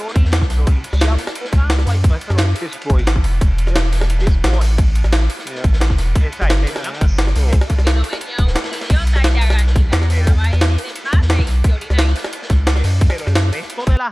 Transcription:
0.08 snare
0.16 sub bass E2, kick, closed hi-hat, ride
0.25 snare
0.32 snare, closed hi-hat, ride
0.41 sub bass B1, kick, snare
0.50 snare, open hi-hat, ride
0.67 kick, closed hi-hat, ride
0.84 closed hi-hat, ride
0.93 sub bass C#2, snare, ride
1.00 snare, closed hi-hat, ride
1.10 snare
1.18 snare, open hi-hat, ride
1.27 snare
1.35 closed hi-hat, ride
1.45 snare
1.53 sub bass C#2, kick, snare, closed hi-hat, ride
1.70 snare, closed hi-hat, ride
1.78 snare
1.87 sub bass F#2, snare, open hi-hat
2.04 kick, closed hi-hat, ride
2.21 closed hi-hat, ride
2.30 sub bass F#2, snare
2.38 snare, closed hi-hat, ride
2.47 snare
2.55 open hi-hat, ride
2.72 closed hi-hat, ride
2.81 ride
2.90 sub bass G#1, kick, closed hi-hat
2.99 ride
3.07 snare, closed hi-hat, ride
3.16 kick
3.24 sub bass E1, open hi-hat, ride
3.41 sub bass E1, kick, closed hi-hat, ride
3.58 closed hi-hat, ride
3.67 snare, ride
3.76 snare, closed hi-hat, ride
3.84 snare
3.92 snare, open hi-hat, ride
4.01 snare
4.10 closed hi-hat, ride
4.19 snare
4.27 kick, snare, closed hi-hat, ride
4.44 sub bass A1, snare, closed hi-hat, ride
4.52 snare
4.61 snare, open hi-hat
4.78 kick, closed hi-hat, ride
4.95 closed hi-hat, ride
5.04 sub bass A1, snare
5.13 snare, closed hi-hat, ride
5.21 snare
5.30 open hi-hat, ride
5.39 snare
5.47 closed hi-hat, ride
5.55 snare
5.64 sub bass A1, kick, closed hi-hat, ride
5.73 snare
5.80 snare, closed hi-hat, ride
5.90 sub bass E1, kick, snare
5.98 snare, open hi-hat, ride
6.15 kick, closed hi-hat, ride
6.32 closed hi-hat, ride
6.41 sub bass G1, snare, ride
6.50 snare, closed hi-hat, ride
6.59 snare
6.67 snare, open hi-hat, ride
6.76 snare
6.84 closed hi-hat, ride
6.93 snare
7.01 sub bass G1, kick, closed hi-hat, ride
7.18 snare, closed hi-hat, ride
7.27 snare
7.36 sub bass C2, snare, open hi-hat
7.53 kick, closed hi-hat, ride
7.61 snare
7.70 kick, closed hi-hat, ride
7.79 sub bass C2, snare
7.87 snare, closed hi-hat, ride
7.95 snare
8.04 open hi-hat, ride
8.12 snare
8.21 closed hi-hat, ride
8.38 sub bass D1, kick, closed hi-hat, ride
8.47 snare
8.55 snare, closed hi-hat, ride
8.64 snare, ride
8.72 snare, open hi-hat, ride
8.81 snare, ride
8.90 sub bass B1, kick, closed hi-hat, ride, crash
9.07 closed hi-hat, ride
9.16 snare, ride
9.24 snare, closed hi-hat, ride
9.32 snare
9.41 snare, open hi-hat, ride
9.50 snare
9.59 closed hi-hat, ride
9.67 snare
9.76 kick, snare, closed hi-hat, ride
9.92 sub bass E2, snare, closed hi-hat, ride
10.01 snare
10.10 snare, open hi-hat
10.27 kick, closed hi-hat, ride
10.44 closed hi-hat, ride
10.53 sub bass E2, snare
10.61 snare, closed hi-hat, ride
10.70 snare
10.78 open hi-hat, ride
10.87 snare
10.96 closed hi-hat, ride
11.04 snare
11.13 sub bass E2, kick, closed hi-hat, ride
11.22 snare
11.30 snare, closed hi-hat, ride
11.39 sub bass B1, kick, snare
11.47 snare, open hi-hat, ride
11.64 kick, closed hi-hat, ride
11.81 closed hi-hat, ride
11.90 sub bass C#2, snare, ride
11.98 snare, closed hi-hat, ride
12.07 snare
12.16 snare, open hi-hat, ride
12.24 snare
12.33 closed hi-hat, ride
12.42 snare
12.50 sub bass C#2, kick, snare, closed hi-hat, ride
12.67 snare, closed hi-hat, ride
12.76 snare
12.84 sub bass F#2, snare, open hi-hat
13.01 kick, closed hi-hat, ride
13.10 snare
13.18 closed hi-hat, ride
13.27 sub bass F#2, snare
13.35 snare, closed hi-hat, ride
13.44 snare
13.52 open hi-hat, ride
13.62 snare
13.70 closed hi-hat, ride
13.79 snare
13.87 sub bass G#1, kick, closed hi-hat, ride

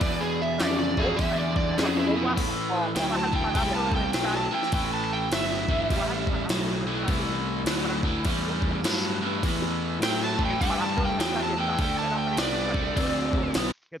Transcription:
0.01 overdriven electric guitar E2 B2, picked electric bass E2, electric slide guitar D5, kick, open hi-hat
0.21 electric slide guitar G#4
0.42 electric slide guitar E5
0.60 overdriven electric guitar E2 C#3, picked electric bass F2, electric slide guitar D5, snare, open hi-hat
0.79 electric slide guitar D5
0.97 overdriven electric guitar E2 B2, electric slide guitar G#4, kick
1.17 overdriven electric guitar E2 D3, picked electric bass E2, electric slide guitar E5, kick, open hi-hat
1.37 electric slide guitar D5
1.56 electric slide guitar D5, kick
1.77 overdriven electric guitar E2 C#3, picked electric bass F2, electric slide guitar G#4, snare, open hi-hat
1.97 electric slide guitar E4
2.15 overdriven electric guitar E2 B2
2.36 overdriven electric guitar A2 E3, picked electric bass A2, kick, crash
2.95 picked electric bass D2, overdriven electric guitar A2 F#3, electric slide guitar G5, snare, crash
3.17 electric slide guitar A5
3.32 overdriven electric guitar A2 E3, electric slide guitar G5, kick
3.55 picked electric bass C2, overdriven electric guitar A2 G3, electric slide guitar G5, kick, crash
3.75 electric slide guitar A5
3.92 kick
3.96 electric slide guitar G5
4.13 picked electric bass B1, overdriven electric guitar A2 F#3, electric slide guitar G5, snare, crash
4.36 electric slide guitar A5
4.51 overdriven electric guitar A2 E3, electric slide guitar G5, muted picked electric bass stroke
4.63 snare
4.72 picked electric bass A1, overdriven electric guitar A2 E3, electric slide guitar G5, kick, crash
4.94 electric slide guitar A5
5.13 electric slide guitar G5
5.31 picked electric bass G1, overdriven electric guitar A2 F#3, electric slide guitar E5, snare, crash
5.69 overdriven electric guitar A2 E3, kick
5.90 picked electric bass A1, overdriven electric guitar A2 G3, kick, crash
6.27 kick
6.49 picked electric bass B1, overdriven electric guitar A2 F#3, snare, crash
6.87 overdriven electric guitar A2 E3
7.07 picked electric bass C2, overdriven electric guitar A2 E3, kick, crash
7.65 picked electric bass D2, overdriven electric guitar A2 F#3, snare, crash
8.03 overdriven electric guitar A2 E3, kick
8.25 picked electric bass E2, overdriven electric guitar A2 G3, kick, crash
8.62 kick
8.84 picked electric bass G2, overdriven electric guitar A2 F#3, snare, crash
9.21 overdriven electric guitar A2 E3
9.43 picked electric bass E2, overdriven electric guitar A2 E3, kick, crash
10.00 picked electric bass A2, overdriven electric guitar A2 F#3, electric slide guitar G5, snare, crash
10.24 electric slide guitar A5
10.37 overdriven electric guitar A2 E3, kick
10.45 electric slide guitar G5
10.60 picked electric bass G2, overdriven electric guitar A2 G3, electric slide guitar G5, kick, crash
10.82 electric slide guitar A5
10.98 kick
11.05 electric slide guitar G5
11.19 picked electric bass E2, overdriven electric guitar A2 F#3, electric slide guitar G5, snare, crash
11.43 electric slide guitar A5
11.57 overdriven electric guitar A2 E3, electric slide guitar G5
11.79 picked electric bass D2, overdriven electric guitar D3 A3, electric slide guitar G5, kick, crash
11.99 electric slide guitar A5
12.18 electric slide guitar G5
12.37 picked electric bass C2, overdriven electric guitar D3 B3, electric slide guitar D5, snare, crash
12.74 overdriven electric guitar D3 A3, kick
12.96 picked electric bass D2, overdriven electric guitar D3 C4, kick, crash
13.33 kick
13.54 picked electric bass B1, overdriven electric guitar D3 B3, snare, crash

